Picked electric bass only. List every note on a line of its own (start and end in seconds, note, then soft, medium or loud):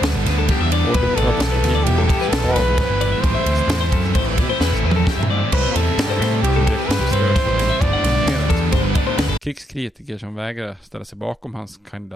0.02 0.13 D2 loud
0.14 0.25 G1 medium
0.25 0.47 D2 medium
0.60 0.81 E2 medium
0.94 1.05 E1 loud
1.17 1.28 A1 medium
1.40 1.61 B1 loud
1.62 1.84 D2 loud
1.87 2.08 E1 loud
2.32 2.43 B1 loud
2.44 2.54 E1 medium
2.56 2.76 B1 loud
2.90 3.11 G1 medium
3.23 3.34 A1 loud
3.46 3.57 D2 medium
3.68 3.90 E2 loud
3.92 4.13 F#2 loud
4.15 4.36 A1 loud
4.60 4.71 E2 medium
4.71 4.82 A1 medium
4.83 5.05 E2 medium
5.17 5.39 G2 medium
5.52 5.63 C2 loud
5.75 5.86 E2 medium
5.98 6.19 G2 loud
6.20 6.42 A2 loud
6.43 6.65 C2 medium
6.89 6.99 G2 loud
7.00 7.10 C2 medium
7.11 7.33 G2 medium
7.45 7.67 A1 medium
7.81 7.91 G1 loud
8.03 8.14 B1 loud
8.26 8.48 D2 loud
8.49 8.71 E2 loud
8.72 8.94 G1 medium
9.18 9.27 D2 loud
9.28 9.38 G1 medium